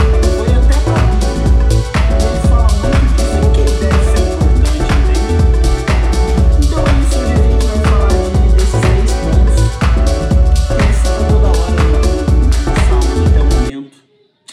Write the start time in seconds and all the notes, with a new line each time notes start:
Already playing: D2 A4 D5 C#6 E6 F#6
0.13 D3 D4 E4 F#4 D5, shaker
0.22 D2 D4 E4 F#4 C#5, cross-stick, closed hi-hat, open hi-hat, ride, shaker
0.37 closed hi-hat, shaker
0.47 A2 C#4 F#4 G4 A4 B4 G5 B5 C#6, kick, closed hi-hat, shaker
0.62 A1, closed hi-hat, shaker
0.72 clap, closed hi-hat, open hi-hat, ride, shaker
0.86 A2 C#4 F#4 G4 B4, closed hi-hat, shaker
0.96 A2 F#4, kick, cross-stick, snare, clap, closed hi-hat, shaker
1.11 closed hi-hat, shaker
1.21 A2 C#4 F#4 G4 B4, closed hi-hat, open hi-hat, ride, shaker
1.36 A1, closed hi-hat, shaker
1.46 A2 C#4 F#4 G4 B4, kick, closed hi-hat, shaker
1.60 cross-stick, closed hi-hat
1.70 A2 B4, closed hi-hat, open hi-hat, ride, shaker
1.85 closed hi-hat, shaker
1.95 E5, kick, snare, clap, closed hi-hat, shaker
2.09 D2 D3 C#4 F#4 G4 C#5, shaker
2.20 D3 D4 E4 F#4 C#5 D5 E6, closed hi-hat, open hi-hat, ride, shaker
2.34 A1, closed hi-hat, shaker
2.44 D2 D3 D4 E4 F#4 C#5, kick, closed hi-hat, shaker
2.59 closed hi-hat, shaker
2.69 closed hi-hat, open hi-hat, ride, shaker
2.83 D1 D3 D4 E4 F#4 C#5, snare, shaker
2.93 D1, kick, snare, clap, closed hi-hat, shaker
3.07 closed hi-hat, shaker
3.18 D3 D4 E4 F#4 C#5, closed hi-hat, open hi-hat, ride, shaker
3.32 D2, closed hi-hat, shaker
3.43 D3 D4 E4 F#4 A4 C#5, kick, closed hi-hat, shaker
3.57 F#2, snare, closed hi-hat
3.67 cross-stick, closed hi-hat, open hi-hat, ride, shaker
3.82 D2, closed hi-hat, shaker
3.92 kick, snare, clap, closed hi-hat, shaker
4.06 D3 D4 E4 F#4 D5, shaker
4.16 D2 E3 D4 E4 F#4 C#5, cross-stick, closed hi-hat, open hi-hat, ride, shaker
4.31 closed hi-hat, shaker
4.41 E3 D4 F#4 G4 A4 E5 D6 G6 A6, kick, closed hi-hat, shaker
4.55 E2, closed hi-hat, shaker
4.66 clap, closed hi-hat, open hi-hat, ride, shaker
4.80 E1 E3 D4 F#4 G4 A4, closed hi-hat, shaker
4.90 E1, kick, cross-stick, snare, clap, closed hi-hat, shaker
5.05 F#4, closed hi-hat, shaker
5.15 E3 D4 F#4 G4 A4, closed hi-hat, open hi-hat, ride, shaker
5.29 E2 A4, closed hi-hat, shaker
5.39 E3 D4 F#4 G4 A4, kick, closed hi-hat, shaker
5.54 cross-stick, closed hi-hat, shaker
5.64 E1 E3 D4 F#4 G4 A4, closed hi-hat, open hi-hat, ride, shaker
5.78 closed hi-hat, shaker
5.88 E3 D4 F#4 G4 B4, kick, snare, clap, closed hi-hat, shaker
6.03 E3 D4 F#4 G4 A4, closed hi-hat, shaker
6.12 B1 D3 D4 F#4 G4 A4, closed hi-hat, open hi-hat, ride, shaker
6.27 B1, snare, closed hi-hat, shaker
6.37 D2 D3 D4 E4 F#4 C#5 D5 C#6 E6, kick, closed hi-hat, shaker
6.52 closed hi-hat, shaker
6.62 closed hi-hat, open hi-hat, ride, shaker
6.77 D1 D3 D4 E4 F#4 C#5, snare, closed hi-hat, shaker
6.86 D1, kick, snare, clap, closed hi-hat, shaker
7.01 closed hi-hat, shaker
7.11 D3 D4 E4 F#4 C#5, closed hi-hat, open hi-hat, ride, shaker
7.26 D2, closed hi-hat, shaker
7.36 D3 D4 E4 F#4 A4 C#5, kick, closed hi-hat, shaker
7.50 F#2, snare, closed hi-hat
7.61 cross-stick, closed hi-hat, open hi-hat, ride, shaker
7.75 D2, closed hi-hat, shaker
7.85 kick, snare, clap, closed hi-hat, shaker
8.00 D3 D4 E4 F#4 D5, shaker
8.10 D2 D4 E4 F#4 C#5, cross-stick, closed hi-hat, open hi-hat, ride, shaker
8.24 closed hi-hat, shaker
8.34 A2 C#4 F#4 G4 A4 B4 G5 B5 C#6 F#6, kick, closed hi-hat, shaker
8.49 A1, closed hi-hat, shaker
8.59 clap, closed hi-hat, open hi-hat, ride, shaker
8.73 A2 C#4 F#4 G4 B4, shaker
8.84 A2 F#4, kick, cross-stick, snare, clap, closed hi-hat, shaker
8.98 closed hi-hat, shaker
9.08 A2 C#4 F#4 G4 B4, closed hi-hat, open hi-hat, ride, shaker
9.23 A1, closed hi-hat, shaker
9.32 A2 C#4 F#4 G4 B4, kick, closed hi-hat, shaker
9.47 cross-stick, closed hi-hat
9.57 A2 B4, closed hi-hat, open hi-hat, ride, shaker
9.72 closed hi-hat, shaker
9.81 E5, kick, snare, clap, closed hi-hat, shaker
9.96 D2 D3 C#4 F#4 G4 C#5, shaker
10.06 D3 D4 E4 F#4 C#5 D5 C#6 E6, closed hi-hat, open hi-hat, ride, shaker
10.21 A1, closed hi-hat, shaker
10.31 D2 D3 D4 E4 F#4 C#5, kick, closed hi-hat, shaker
10.46 closed hi-hat, shaker
10.55 closed hi-hat, open hi-hat, ride, shaker
10.70 D1 D3 D4 E4 F#4 C#5, snare, closed hi-hat, shaker
10.80 D1, kick, snare, clap, closed hi-hat, shaker
10.95 closed hi-hat, shaker
11.05 D3 D4 E4 F#4 C#5, closed hi-hat, open hi-hat, ride, shaker
11.19 D2, closed hi-hat, shaker
11.29 D3 D4 E4 F#4 A4 C#5, kick, closed hi-hat, shaker
11.44 F#2, snare, closed hi-hat
11.54 cross-stick, closed hi-hat, open hi-hat, ride, shaker
11.68 D2, closed hi-hat, shaker
11.78 kick, snare, clap, closed hi-hat, shaker
11.93 D3 D4 E4 F#4 D5, shaker
12.03 D2 E3 D4 E4 F#4 C#5, cross-stick, closed hi-hat, open hi-hat, ride, shaker
12.18 closed hi-hat, shaker
12.28 E3 D4 F#4 G4 A4 E5 D6 G6 A6, kick, closed hi-hat, shaker
12.42 E2, closed hi-hat, shaker
12.52 clap, closed hi-hat, open hi-hat, ride, shaker
12.67 E1 E3 D4 F#4 G4 A4, closed hi-hat, shaker
12.77 E1, kick, cross-stick, snare, clap, closed hi-hat, shaker
12.91 F#4, closed hi-hat, shaker
13.02 E3 D4 F#4 G4 A4, closed hi-hat, open hi-hat, ride, shaker
13.16 E2 A4, closed hi-hat, shaker
13.26 E3 D4 F#4 G4 A4, kick, closed hi-hat, shaker
13.41 cross-stick, closed hi-hat
13.50 E1 E3 D4 F#4 G4 A4, closed hi-hat, open hi-hat, ride, shaker
13.65 closed hi-hat, shaker